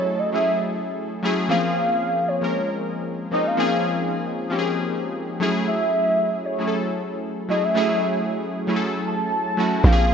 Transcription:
Already playing: synth keys F#3 A3 C#4 E4 G#4 A4, soft synth lead C#5
0.19 soft synth lead D#5
0.33 synth keys F#3 A3 C#4 E4 G#4, soft synth lead E5
1.23 synth keys F#3 A3 C#4 E4 G#4
1.49 synth keys F3 A#3 C4 C#4 G#4, soft synth lead F5
2.28 soft synth lead C#5
2.41 synth keys F3 G#3 A#3 C#4 A#4
3.31 synth keys F3 A#3 C4 C#4 D#4, soft synth lead D#5
3.47 soft synth lead F5
3.57 synth keys F3 A#3 C4 C#4 G#4
4.50 synth keys F3 A#3 C4 C#4 G4
4.59 synth keys G#4
5.40 synth keys F#3 A3 C#4 E4 G#4
5.67 soft synth lead E5
6.46 soft synth lead C#5
6.58 synth keys F#3 A3 C#4 E4 G#4
6.67 synth keys A4
7.48 synth keys F#3 A3 C#4 E4 G#4, soft synth lead D#5
7.64 soft synth lead E5
7.75 synth keys F#3 A3 C#4 E4 G#4
8.67 synth keys F#3 A3 C#4 E4 G#4
8.76 synth keys A4
9.06 soft synth lead A5
9.57 synth keys F#3 A3 C#4 E4 F#4
9.83 log drum bass A#1, synth keys F3 A#3 C4 C#4 G4, soft synth lead F5
9.92 synth keys G#4

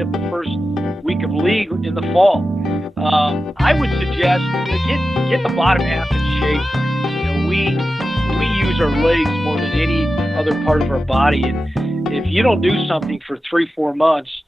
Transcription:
Already playing: tine electric piano G2 F3 A3 B3 D4, overdriven electric guitar F4
0.14 clean electric guitar F3 B3 D4 G4
0.45 tine electric piano G2 F3 A3 B3 D4
0.77 clean electric guitar F3 B3 D4 G4
1.08 tine electric piano G2 F3 A3 B3 D4
1.39 clean electric guitar F3 B3 D4 G4
1.71 tine electric piano G2 F3 A3 B3 E4
2.03 clean electric guitar F3 B3 D4 G4
2.33 tine electric piano G2 F3 A3 B3 D4
2.65 clean electric guitar F3 B3 D4 G4
2.97 tine electric piano G2 F3 A3 B3 D4
3.28 clean electric guitar F3 B3 D4 G4
3.59 fingered electric bass C2, tine electric piano E3 G3 A#3 D4, overdriven electric guitar G4, cajon bass
3.77 cajon bass, cajon slap
3.91 clean electric guitar E3 A#3 C4 G4
4.22 fingered electric bass C3, tine electric piano E3 G3 A#3 D4, overdriven electric guitar A#4, cajon slap
4.54 clean electric guitar E3 A#3 C4 G4
4.66 overdriven electric guitar C5
4.71 fingered electric bass E2
4.84 tine electric piano E3 G3 A#3 C4, cajon slap
5.16 fingered electric bass C3, clean electric guitar E3 A#3 C4 G4, cajon slap
5.42 overdriven electric guitar A#4
5.47 tine electric piano E3 G3 A#3 C4, cajon slap
5.65 fingered electric bass A#1, cajon bass
5.79 clean electric guitar E3 A#3 C4 G4, overdriven electric guitar D5
6.10 fingered electric bass C2, tine electric piano E3 G3 A#3 D4, overdriven electric guitar C5, cajon bass
6.28 cajon bass
6.42 clean electric guitar E3 A#3 C4 G4
6.55 overdriven electric guitar C5
6.73 fingered electric bass C3, tine electric piano E3 G3 A#3 D4, cajon slap
7.04 clean electric guitar E3 A#3 C4 G4, overdriven electric guitar G4
7.23 fingered electric bass E2
7.35 tine electric piano E3 G3 A#3 D4, cajon slap
7.67 fingered electric bass C3, clean electric guitar E3 A#3 C4 G4
7.80 overdriven electric guitar A#4
7.99 tine electric piano E3 G3 A#3 D4, overdriven electric guitar C5, cajon slap
8.17 fingered electric bass A1, cajon bass
8.30 clean electric guitar E3 A#3 C4 G4, overdriven electric guitar C5
8.61 fingered electric bass G1, tine electric piano F3 A3 B3 D4, overdriven electric guitar B4, cajon bass
8.79 cajon bass
8.92 clean electric guitar F3 B3 D4 F4, overdriven electric guitar B4, cajon slap
9.24 fingered electric bass G2, tine electric piano F3 A3 B3 D4, cajon slap
9.55 clean electric guitar F3 B3 D4 F4, overdriven electric guitar D5
9.73 fingered electric bass B1
9.86 tine electric piano F3 A3 B3 D4, cajon slap
10.18 fingered electric bass G2, clean electric guitar F3 B3 D4 F4, cajon slap
10.49 tine electric piano F3 A3 B3 D4, cajon slap
10.68 fingered electric bass F1, cajon bass
10.81 clean electric guitar F3 B3 D4 F4
11.12 fingered electric bass D2, tine electric piano F#3 A3 C4 E4, cajon bass
11.31 cajon bass
11.43 clean electric guitar F#3 A3 C4 F#4
11.76 fingered electric bass D3, tine electric piano F#3 A3 C4 E4, cajon slap
12.06 clean electric guitar F#3 A3 C4 F#4, cajon slap
12.25 fingered electric bass F#2
12.38 tine electric piano F#3 A3 C4 E4, cajon slap
12.69 fingered electric bass D3, clean electric guitar F#3 A3 C4 F#4, cajon slap
13.01 tine electric piano F#3 A3 C4 D4, cajon slap

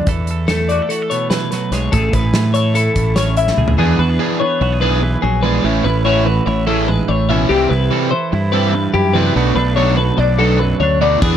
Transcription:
0.07 fingered electric bass E2, clean electric guitar E3 A4, kick, closed hi-hat
0.27 clean electric guitar A4, closed hi-hat
0.48 clean electric guitar A3 A4, snare, closed hi-hat
0.69 clean electric guitar F#4 D5, closed hi-hat
0.82 clean electric guitar A4
0.89 clean electric guitar F#4 A4, closed hi-hat
1.02 clean electric guitar A4
1.10 clean electric guitar B2 C#5, closed hi-hat
1.30 clean electric guitar E3 B4, snare, closed hi-hat
1.51 clean electric guitar F#3 B4, snare, closed hi-hat
1.71 fingered electric bass B1, clean electric guitar G#3 C#5, snare, closed hi-hat
1.92 fingered electric bass A1, clean electric guitar A2 G#4 A4, kick, closed hi-hat
2.13 fingered electric bass A1, clean electric guitar E4 B4, kick, closed hi-hat
2.33 fingered electric bass A2, clean electric guitar E3, snare, closed hi-hat
2.54 clean electric guitar A4 C#5, closed hi-hat
2.75 clean electric guitar E4 A4, closed hi-hat
2.96 fingered electric bass A1, clean electric guitar A2, kick, closed hi-hat
3.16 clean electric guitar C#4 C#5, snare, closed hi-hat
3.37 clean electric guitar E4 E5, closed hi-hat
3.47 snare
3.57 fingered electric bass C#2, clean electric guitar A2 G#4, mid tom
3.68 floor tom
3.78 fingered electric bass E2, overdriven electric guitar E3 B3 D4 G#4, clean electric guitar E3 B3 D4 G#4
3.99 fingered electric bass E2, clean electric guitar F#4 B4, muted overdriven electric guitar stroke
4.10 clean electric guitar G#4
4.19 overdriven electric guitar E3 B3 D4 G#4, clean electric guitar G#4
4.40 clean electric guitar B3 C#5, muted overdriven electric guitar stroke
4.61 fingered electric bass B1, clean electric guitar F#4, muted overdriven electric guitar stroke
4.73 clean electric guitar G#4
4.81 overdriven electric guitar E3 B3 D4 G#4, clean electric guitar G#4 B4
5.03 clean electric guitar E3, muted overdriven electric guitar stroke
5.22 fingered electric bass A#1, clean electric guitar F#3 G#4, muted overdriven electric guitar stroke
5.43 overdriven electric guitar E3 B3 D4 G#4, clean electric guitar G#3 B4
5.64 fingered electric bass A1, clean electric guitar A2 C#4, overdriven electric guitar E3 A3 C#4 E4
5.84 fingered electric bass A1, clean electric guitar E4 B4, muted overdriven electric guitar stroke
6.05 overdriven electric guitar E3 A3 C#4 E4, clean electric guitar F#4 C#5
6.26 clean electric guitar E3 B4, muted overdriven electric guitar stroke
6.46 fingered electric bass A1, clean electric guitar E4 C#5, muted overdriven electric guitar stroke
6.67 overdriven electric guitar E3 A3 C#4 E4, clean electric guitar G#4 A4
6.88 clean electric guitar G#2 B4, muted overdriven electric guitar stroke
7.08 fingered electric bass A1, clean electric guitar A2 C#5, muted overdriven electric guitar stroke
7.29 clean electric guitar B2 E5, overdriven electric guitar E3 A3 C#4 E4
7.49 fingered electric bass C2, clean electric guitar C3 A3 G4, overdriven electric guitar E3 G3 C4 E4
7.69 fingered electric bass C2, clean electric guitar E4 B4, muted overdriven electric guitar stroke
7.91 overdriven electric guitar E3 G3 C4 E4, clean electric guitar A4
8.11 clean electric guitar E3 C5, muted overdriven electric guitar stroke
8.32 fingered electric bass G2, clean electric guitar E4, muted overdriven electric guitar stroke
8.52 overdriven electric guitar E3 G3 C4 E4, clean electric guitar A4 B4
8.74 clean electric guitar G2, muted overdriven electric guitar stroke
8.94 fingered electric bass F#2, clean electric guitar E4 G4, muted overdriven electric guitar stroke
9.14 clean electric guitar C3 A3 B4, overdriven electric guitar E3 G3 C4 E4
9.26 clean electric guitar B3
9.35 fingered electric bass B1, clean electric guitar B2 A3, overdriven electric guitar F#3 B3 D4 F#4
9.56 fingered electric bass B1, clean electric guitar D4 B4, muted overdriven electric guitar stroke
9.76 overdriven electric guitar F#3 B3 D4 F#4, clean electric guitar A4 C#5
9.97 clean electric guitar F#3 B4, muted overdriven electric guitar stroke
10.17 fingered electric bass B1, clean electric guitar D4 D5, muted overdriven electric guitar stroke
10.39 overdriven electric guitar F#3 B3 D4 F#4, clean electric guitar A4
10.59 clean electric guitar F#2 B4, muted overdriven electric guitar stroke
10.80 fingered electric bass D2, clean electric guitar D4 C#5, muted overdriven electric guitar stroke
11.01 clean electric guitar B2 A3 D5, overdriven electric guitar F#3 B3 D4 F#4
11.21 fingered electric bass E2, overdriven electric guitar E3 B3 D4 G#4, clean electric guitar E3 B3 D4 G#4, kick, crash

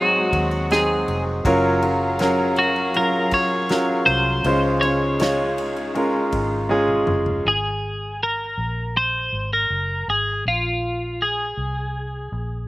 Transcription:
Already playing: fingered electric bass G#1, grand piano G#2 F#3 C4 D#4 F#4 G#4, string section G#3 C4 F#4, clean electric guitar F#4
0.33 fingered electric bass D#2, kick, ride
0.51 ride
0.70 grand piano F#3 C4 D#4 G#4, clean electric guitar G#4, snare, ride
1.08 fingered electric bass F1, ride
1.45 fingered electric bass F#1, string section F#3 C#4 G#4 A#4 F5, grand piano F#3 C#4 F4 A#4, kick, ride
1.82 grand piano F#3 C#4 F4 A#4, ride
2.19 grand piano F#3 C#4 A#4 F5, snare, ride
2.56 clean electric guitar F#4, ride
2.76 ride
2.94 grand piano F#3 C#4 F4 A#4, clean electric guitar A#4, ride
3.31 fingered electric bass C#2, clean electric guitar C#5, kick, ride
3.69 grand piano F#3 C#4 F4 A#4, snare, ride
4.06 fingered electric bass C2, clean electric guitar C5, ride
4.44 fingered electric bass C#2, string section C#3 G#3 C#4 D#4, grand piano C#3 G#3 C#4 F4 C5, ride
4.81 grand piano G#3 C#4 F4 C#5, clean electric guitar C#5, ride
5.20 grand piano G#3 C#4 F4 C#5, snare, ride
5.58 ride
5.76 ride
5.95 grand piano G#3 C#4 F4 A#4, ride
6.32 fingered electric bass G#1, kick, ride
6.69 grand piano G#3 C#4 F4 G#4, high tom
6.88 mid tom
7.07 fingered electric bass F#1, mid tom
7.26 floor tom
7.45 fingered electric bass G#1, clean electric guitar G#4
8.23 clean electric guitar A#4
8.58 fingered electric bass A#1
8.97 clean electric guitar C5
9.32 fingered electric bass G#1
9.53 clean electric guitar A#4
9.70 fingered electric bass F#1
10.08 fingered electric bass G#1, clean electric guitar G#4
10.46 fingered electric bass A#1, clean electric guitar F4
11.22 clean electric guitar G#4
11.57 fingered electric bass C2
12.32 fingered electric bass A#1

